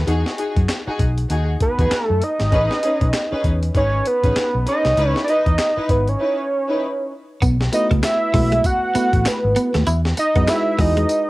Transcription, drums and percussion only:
0.08 closed hi-hat
0.26 snare
0.38 closed hi-hat
0.56 kick, closed hi-hat
0.69 snare, clap, closed hi-hat
0.99 kick, closed hi-hat
1.18 closed hi-hat
1.30 closed hi-hat
1.60 kick, closed hi-hat
1.79 kick, closed hi-hat
1.91 snare, clap, closed hi-hat
2.22 closed hi-hat
2.40 snare, closed hi-hat
2.52 kick, closed hi-hat
2.71 snare
2.83 closed hi-hat
3.01 kick, closed hi-hat
3.13 snare, clap, closed hi-hat
3.44 kick, closed hi-hat
3.63 closed hi-hat
3.75 kick, closed hi-hat
4.06 closed hi-hat
4.24 kick, closed hi-hat
4.36 snare, clap, closed hi-hat
4.67 closed hi-hat
4.85 snare, closed hi-hat
4.97 closed hi-hat
5.16 snare
5.28 closed hi-hat
5.46 kick, closed hi-hat
5.58 snare, clap, closed hi-hat
5.89 kick, closed hi-hat
6.07 closed hi-hat
7.42 kick, closed hi-hat, tambourine
7.61 snare
7.73 closed hi-hat, tambourine
7.91 kick, closed hi-hat
8.03 snare, clap, closed hi-hat, tambourine
8.34 kick, open hi-hat
8.52 closed hi-hat
8.64 kick, closed hi-hat, tambourine
8.95 closed hi-hat, tambourine
9.13 kick, closed hi-hat
9.26 snare, clap, closed hi-hat, tambourine
9.56 closed hi-hat, tambourine
9.74 snare, closed hi-hat
9.87 closed hi-hat, tambourine
10.05 snare
10.17 closed hi-hat, tambourine
10.36 kick, closed hi-hat
10.48 snare, clap, closed hi-hat, tambourine
10.79 kick, open hi-hat
10.97 closed hi-hat
11.09 closed hi-hat, tambourine

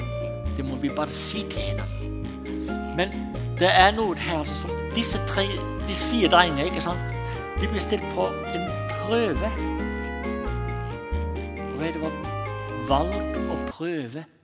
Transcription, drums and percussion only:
0.00 long guiro, maracas
0.22 maracas
0.44 short guiro, maracas
0.67 short guiro, maracas
0.89 long guiro, claves, maracas
1.12 maracas
1.34 short guiro, maracas
1.56 short guiro, maracas
1.78 long guiro, claves, maracas
2.01 maracas
2.24 short guiro, maracas
2.45 short guiro, claves, maracas
2.68 long guiro, maracas
2.90 maracas
3.12 short guiro, claves, maracas
3.35 short guiro, maracas
3.57 long guiro, claves, maracas
3.79 maracas
4.02 short guiro, maracas
4.24 short guiro, maracas
4.46 long guiro, claves, maracas
4.69 maracas
4.90 short guiro, maracas
5.13 short guiro, maracas
5.34 long guiro, claves, maracas
5.58 maracas
5.80 short guiro, maracas
6.01 short guiro, claves, maracas
6.24 long guiro, maracas
6.47 maracas
6.67 short guiro, claves, maracas
6.91 short guiro, maracas
7.12 long guiro, claves, maracas
7.35 maracas
7.57 short guiro, maracas
7.80 short guiro, maracas
8.01 long guiro, claves, maracas
8.24 maracas
8.47 short guiro, maracas
8.68 short guiro, maracas
8.90 long guiro, claves, maracas
9.13 maracas
9.36 short guiro, maracas
9.56 short guiro, claves, maracas
9.80 long guiro, maracas
10.03 maracas
10.24 short guiro, claves, maracas
10.47 short guiro, maracas
10.68 long guiro, claves, maracas
10.91 maracas
11.13 short guiro, maracas
11.36 short guiro, maracas
11.57 long guiro, claves, maracas
11.81 maracas
12.02 short guiro, maracas
12.24 short guiro, maracas
12.45 long guiro, claves, maracas
12.69 maracas
12.91 short guiro, maracas
13.12 short guiro, claves, maracas
13.35 long guiro, maracas
13.58 maracas

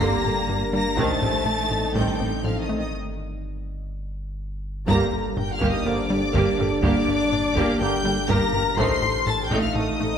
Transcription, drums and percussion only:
0.24 taiko low-mid
0.97 taiko
1.22 taiko low-mid
1.46 taiko low-mid
1.95 taiko
2.19 taiko low-mid
4.88 taiko
5.37 taiko low-mid
5.61 taiko
6.34 taiko
6.59 taiko low-mid
6.83 taiko
7.32 taiko low-mid
7.56 taiko
8.29 taiko
8.54 taiko low-mid
8.78 taiko
9.27 taiko low-mid
9.51 taiko

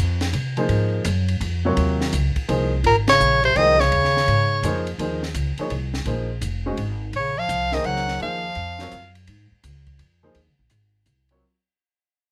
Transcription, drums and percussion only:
0.21 snare, ride
0.33 ride
0.57 ride
0.69 ride
1.05 hi-hat pedal, ride
1.28 ride
1.41 ride
1.77 ride
2.01 snare
2.13 hi-hat pedal, ride
2.36 kick, ride
2.49 ride
2.84 ride
3.08 snare, ride
3.20 hi-hat pedal
3.44 ride
3.56 ride
3.80 snare
3.92 ride
4.04 snare
4.17 snare
4.28 ride
4.63 hi-hat pedal, ride
4.87 ride
4.99 ride
5.23 snare
5.34 hi-hat pedal, ride
5.58 ride
5.70 ride
5.94 snare
6.05 ride
6.41 hi-hat pedal, ride
6.77 ride
7.13 ride
7.49 hi-hat pedal, ride
7.72 snare
7.84 ride
7.96 snare
8.08 snare
8.20 ride
8.55 ride
8.79 snare
8.91 hi-hat pedal, ride
9.15 ride
9.27 ride
9.64 hi-hat pedal, ride
9.87 kick, ride
9.99 ride
10.35 ride
10.70 hi-hat pedal, ride
11.06 hi-hat pedal, ride
11.29 ride

